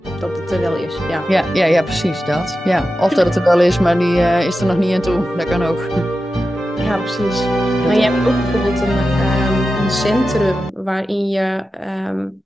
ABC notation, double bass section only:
X:1
M:4/4
L:1/8
Q:1/4=67
K:Gm
V:1 name="Double bass section" clef=bass
G,,, G,,, G,,, G,,, A,,, A,,, A,,, A,,, | B,,, B,,, B,,, B,,, B,,, B,,, B,,, B,,, | =B,,,4 C,,2 D,,2 |]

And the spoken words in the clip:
Dat het er wel is. Ja. Ja, ja, ja, precies dat. Ja. Of dat het er wel is, maar die eh, is er nog niet aan toe. Dat kan ook. Ja, precies. Dat maar je ook. hebt ook bijvoorbeeld een, ehm, een centrum waarin je ehm,